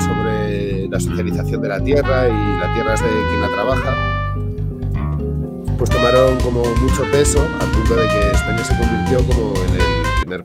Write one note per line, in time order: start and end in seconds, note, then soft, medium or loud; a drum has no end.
0.00 0.46 G#4 medium
0.08 0.61 A#1 medium
0.08 0.20 D3 medium
0.08 0.21 G#3 medium
0.08 0.20 C4 medium
0.08 0.21 G4 medium
0.21 0.27 C4 soft
0.21 0.28 G4 soft
0.44 0.68 D3 medium
0.44 0.69 G#3 medium
0.44 0.68 C4 medium
0.44 0.69 F4 medium
0.69 0.80 A#1 medium
0.69 0.75 C4 soft
0.69 0.76 F4 soft
0.81 1.04 D3 medium
0.81 1.05 G#3 medium
0.81 1.04 C4 medium
0.81 1.05 F4 medium
0.94 1.08 A#1 medium
1.06 1.32 F2 loud
1.06 1.12 C4 soft
1.30 1.51 G1 medium
1.30 1.53 D3 loud
1.30 1.53 G#3 medium
1.30 1.54 C4 medium
1.30 1.54 G#4 loud
1.30 1.53 G5 medium
1.54 1.79 D3 medium
1.54 1.78 G#3 medium
1.54 1.79 C4 medium
1.54 1.80 G4 medium
1.54 2.00 D5 medium
1.79 1.89 G#1 medium
1.79 2.14 E3 medium
1.79 2.14 G#3 medium
1.79 2.14 C4 medium
1.79 2.15 F#4 loud
1.91 2.01 G#1 medium
2.03 2.55 G#1 medium
2.03 2.26 F#4 medium
2.15 2.21 C4 soft
2.15 2.22 F#4 soft
2.29 3.01 G#4 medium
2.40 2.63 E3 medium
2.40 2.63 G#3 medium
2.40 2.63 C4 medium
2.40 2.64 G#4 medium
2.63 2.74 G#1 medium
2.63 2.70 C4 soft
2.63 2.71 F#4 soft
2.76 2.99 E3 medium
2.76 2.99 G#3 medium
2.76 2.98 C4 medium
2.76 3.00 G#4 medium
2.88 3.01 G#1 medium
2.99 3.20 E2 medium
2.99 3.06 C4 soft
2.99 3.07 G#4 soft
2.99 3.71 B4 loud
3.24 3.45 E2 medium
3.24 3.47 E3 medium
3.24 3.47 G#3 medium
3.24 3.48 C4 medium
3.24 3.48 F#4 loud
3.49 3.73 E3 medium
3.49 3.72 G#3 medium
3.49 3.74 C4 medium
3.49 3.74 F#4 medium
3.71 3.83 G1 loud
3.71 4.07 F3 medium
3.71 4.08 G#3 medium
3.71 4.08 B3 medium
3.71 4.08 G4 medium
3.71 3.84 B4 medium
3.83 3.95 G1 medium
3.83 4.33 D5 loud
3.97 4.49 G1 medium
4.12 4.17 D4 soft
4.34 4.57 F3 medium
4.34 4.57 G#3 medium
4.34 4.56 B3 medium
4.34 4.58 G#4 medium
4.58 4.68 G1 medium
4.58 4.64 B3 soft
4.58 4.64 D4 soft
4.69 4.93 F3 medium
4.69 4.93 G#3 medium
4.69 4.93 B3 medium
4.69 4.94 G4 medium
4.82 4.96 G1 medium
4.94 5.15 D2 loud
4.94 5.00 B3 soft
4.94 5.01 G4 soft
5.17 5.40 D2 medium
5.17 5.41 F3 loud
5.17 5.41 G#3 medium
5.17 5.41 B3 medium
5.17 5.42 G#4 loud
5.42 5.89 F3 medium
5.42 5.89 G#3 medium
5.42 5.89 B3 medium
5.42 5.90 G4 medium
5.67 5.78 G1 medium
5.79 5.89 G1 medium
5.90 6.44 C2 medium
5.90 6.03 D3 medium
5.90 6.03 A#3 medium
5.90 6.02 C4 medium
5.90 6.04 D#4 loud
5.90 6.36 D#5 loud
5.90 kick medium
5.90 cross-stick medium
5.90 ride medium
6.03 6.09 C4 soft
6.03 6.10 F4 soft
6.16 cross-stick medium
6.16 ride medium
6.27 6.51 D3 medium
6.27 6.51 A#3 medium
6.27 6.51 C4 medium
6.27 6.52 F4 medium
6.27 kick medium
6.27 ride medium
6.40 kick medium
6.40 cross-stick medium
6.40 ride medium
6.52 6.62 C2 medium
6.52 6.58 C4 soft
6.64 6.87 D3 medium
6.64 6.87 A#3 medium
6.64 6.87 C4 medium
6.64 6.88 D#4 medium
6.64 6.87 C5 medium
6.64 cross-stick medium
6.64 ride medium
6.76 6.90 C2 medium
6.76 kick medium
6.76 ride medium
6.88 7.09 G2 medium
6.88 6.94 C4 soft
6.88 6.95 F4 soft
6.88 7.00 C5 medium
6.88 kick medium
6.88 cross-stick medium
6.88 ride medium
7.02 7.39 A4 medium
7.12 7.34 G2 medium
7.12 7.35 D3 medium
7.12 7.35 A#3 medium
7.12 7.36 C4 medium
7.12 7.36 F4 medium
7.12 cross-stick medium
7.12 ride medium
7.25 kick medium
7.25 ride medium
7.36 7.83 A#3 medium
7.36 7.83 C4 medium
7.36 7.83 D4 medium
7.36 7.83 D#4 medium
7.36 7.76 A#4 medium
7.36 kick loud
7.36 cross-stick medium
7.36 ride medium
7.61 7.72 C2 medium
7.61 cross-stick medium
7.61 ride medium
7.73 7.84 C2 medium
7.73 7.96 C5 medium
7.73 kick medium
7.73 ride medium
7.84 8.38 A#1 medium
7.84 7.96 D3 medium
7.84 7.97 G#3 medium
7.84 7.96 C4 medium
7.84 7.98 G4 loud
7.84 kick medium
7.84 cross-stick medium
7.84 ride medium
7.97 8.03 C4 soft
7.97 8.04 F4 soft
7.97 8.31 D#5 medium
8.10 cross-stick medium
8.10 ride medium
8.20 8.44 D3 medium
8.20 8.44 G#3 medium
8.20 8.44 C4 medium
8.20 8.45 G#4 medium
8.20 kick medium
8.20 ride medium
8.34 8.72 F5 medium
8.34 kick loud
8.34 cross-stick medium
8.34 ride medium
8.46 8.57 A#1 medium
8.46 8.52 C4 soft
8.46 8.53 G4 soft
8.57 8.81 D3 medium
8.57 8.81 G#3 medium
8.57 8.81 C4 medium
8.57 8.82 G4 medium
8.57 cross-stick medium
8.57 ride medium
8.70 8.84 A#1 medium
8.70 9.19 G5 medium
8.70 kick medium
8.70 ride medium
8.82 9.09 F2 medium
8.82 8.88 C4 soft
8.82 8.89 G4 soft
8.82 kick medium
8.82 cross-stick medium
8.82 ride medium
9.06 9.28 G1 medium
9.06 9.29 D3 medium
9.06 9.30 G#3 medium
9.06 9.30 C4 medium
9.06 9.30 A#4 medium
9.06 cross-stick medium
9.06 ride medium
9.19 kick medium
9.19 ride medium
9.30 9.55 D3 medium
9.30 9.54 G#3 medium
9.30 9.54 C4 medium
9.30 9.56 G4 medium
9.30 9.77 C5 medium
9.30 kick loud
9.30 cross-stick medium
9.30 ride medium
9.54 9.66 G#1 medium
9.54 9.90 E3 medium
9.54 9.90 G#3 medium
9.54 9.90 C4 medium
9.54 9.91 F#4 loud
9.54 cross-stick loud
9.54 ride medium
9.68 9.78 G#1 loud
9.68 kick medium
9.68 ride medium
9.79 10.23 G#1 medium
9.79 10.02 B4 loud
9.79 kick medium
9.79 cross-stick medium
9.79 ride medium
9.92 9.98 C4 soft
9.92 9.99 D4 soft
10.04 10.23 C5 loud
10.04 cross-stick medium
10.04 ride medium
10.16 10.23 E3 medium
10.16 10.23 G#3 medium
10.16 10.23 C4 medium
10.16 10.23 F#4 medium
10.16 kick medium
10.16 ride medium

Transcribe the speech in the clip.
sobre la socialización de la tierra y la tierra es de quien la trabaja, pues tomaron como mucho peso al punto de que España se convirtió como en el primer